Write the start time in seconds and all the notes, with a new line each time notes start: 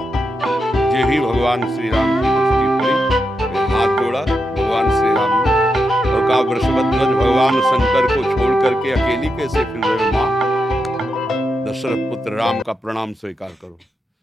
Already playing: E2 B3 E4 G4
0.00 E4 E5 B5
0.13 B2 E4 G4 E5 G5 B5, bombo low
0.40 D5 G5 D6, bombo rim
0.44 B3 E4 G4 B4 E5 B5
0.58 E4 A4 E5 A5 B5
0.73 B2 E4 G4 E5 G5 B5, bombo low
1.03 B3 E4 G4 E5 G5 B5, bombo rim, bombo low
1.18 E4 E5 B5
1.32 B2 E4 G4 E5 G5 B5, bombo low
1.62 B3 E4 G4 E5 G5 B5, bombo rim
1.77 E4 E5 B5
1.91 C3 E4 G4 E5 G5 C6, bombo low
2.21 G3 E4 G4 E5 G5 C6, bombo low
2.36 E4 E5 C6
2.50 C4 E4 G4 E5 G5 C6, bombo low
2.80 G3 E4 C5 E5 G5 C6, bombo rim
2.96 E4 E5 C6
3.09 G2 G4 B4 D5 G5 B5, bombo low
3.38 D3 A4 B4 D5 G5 A5 B5, bombo low
3.53 G4 B4 D5 G5 B5
3.68 B3 G4 B4 D5 G5 B5, bombo low
3.98 D3 B4 D5 G5 B5, bombo rim
4.14 B4 D5 B5
4.26 E2 E4 G4 B4 E5 G5, bombo low
4.56 B2 E4 G4 B4 E5 G5, bombo low
4.73 E4 B4 G5
4.86 E3 E4 G4 B4 E5 G5, bombo low
5.16 B2 E4 B4 E5 G5 B5, bombo rim
5.31 E4 B4 G5
5.44 B2 E4 G4 A4 B4 E5 G5 A5, bombo low
5.74 B3 E4 G4 B4 E5 G5, bombo rim, bombo low
5.89 E4 B4 G5 B5
6.04 E3 E4 G4 B4 E5 G5, bombo low
6.32 B2 E4 B4 E5 G5, bombo rim
6.48 E4 B4 G5
6.55 G4 G5
6.62 C3 E4 G4 C5 E5 G5, bombo low
6.91 G3 E4 G4 C5 E5 G5, bombo low
7.05 E4 C5 G5
7.20 C3 E4 G4 C5 E5 G5, bombo low
7.49 G3 E4 C5 E5 G5 C6, bombo rim
7.64 E4 C5 G5
7.78 G2 G4 B4 D5 G5 B5, bombo low
8.07 D3 A4 B4 D5 G5 A5 B5, bombo low
8.22 G4 B4 D5 G5 B5
8.36 G3 G4 B4 D5 G5 B5, bombo low
8.66 D3 B4 D5 G5 B5, bombo rim
8.81 B4 D5 B5
8.95 E2 E4 G4 E5 G5 B5, bombo low
9.24 B2 E4 E5 G5 B5, bombo low
9.39 E4 E5 B5
9.53 E3 E4 G4 A4 E5 G5 A5 B5, bombo low
9.83 B2 E4 B4 E5 G5 B5, bombo rim
9.98 E4 A4 E5 A5 B5
10.11 B2 E4 G4 E5 G5 B5, bombo low
10.41 B3 E4 G4 B4 E5 G5 B5, bombo rim
10.56 E4 E5 B5
10.69 E3 E4 G4 C5 E5 G5 B5, bombo low
10.78 C5
10.86 C5
10.93 C5
10.99 B2 E4 C5 E5 G5 B5, bombo rim
11.08 C5
11.13 E4 C5 E5 B5
11.29 C3 C5 E5
11.86 G3 C4 E4 C5 E5
12.44 G2 G4 C5